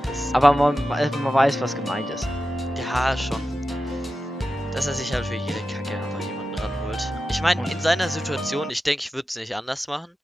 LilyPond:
<<
  \new Staff \with { instrumentName = "Clean electric guitar" } { \time 6/8 \key g \minor \tempo 4. = 55 bes'8 d''8 d''8 c''4 d''8 | f''2~ f''8 r8 | bes'8 d''8 d''8 c''4 bes'8 | ees''8 g''8 g''8 f''4 ees''8 | }
  \new Staff \with { instrumentName = "Twelve-string acoustic guitar" } { \time 6/8 \key g \minor <bes, d f c' d' bes'>16 <f c' d' bes'>8 <f c' d' bes'>16 <f c' d' bes'>8 <bes, d f c' d' bes'>16 <f c' d' bes'>8 <f c' d' bes'>16 <f c' d' bes'>8 | <f c' f' a'>16 <c' f' a'>8 <c' f' a'>16 <f c' f' a'>8 <f c' f' a'>16 <c' f' a'>8 <c' f' a'>16 <f c' f' a'>8 | <g, d g bes d' bes'>16 <g bes d' bes'>8 <g bes d' bes'>16 <g bes d' bes'>8 <g, d g bes d' bes'>16 <g bes d' bes'>8 <g bes d' bes'>16 <g bes d' bes'>8 | <c g bes ees' bes'>16 <bes ees' bes'>8 <bes ees' bes'>16 <g bes ees' bes'>8 <c g bes ees' bes'>16 <bes ees' bes'>8 <bes ees' bes'>16 <g bes ees' bes'>8 | }
  \new Staff \with { instrumentName = "Clean electric guitar" } { \time 6/8 \key g \minor <bes, d bes c' f'>2 <bes, d bes c' f'>4 | <f, c f a c' f'>2 <f, c f a c' f'>4 | <g, d g bes d' g'>2 <g, d g bes d' g'>4 | <c ees bes c' g'>2 <c ees bes c' g'>4 | }
  \new Staff \with { instrumentName = "Picked electric bass" } { \clef bass \time 6/8 \key g \minor bes,,4 bes,2 | f,,4 c,2 | g,,4 g,2 | c,4 g,2 | }
  \new DrumStaff \with { instrumentName = "Drums" } \drummode { \time 6/8 <hh bd>8 hh8 <hh bd>8 <hh ss>8 hh8 hh8 | <hh bd>8 hh8 hh8 <hh sn>8 hh8 hh8 | <hh bd>8 hh8 <hh bd>8 <hh sn>8 hh8 hh8 | <hh bd>8 hh8 <hh bd>8 <hh sn>8 hh8 hh8 | }
>>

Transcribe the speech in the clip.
aber man man weiß, was gemeint ist. ja, schon. Dass er sich halt für jede Kacke einfach jemanden ranholt. Ich meine, in seiner Situation, ich denke, ich würde es nicht anders machen.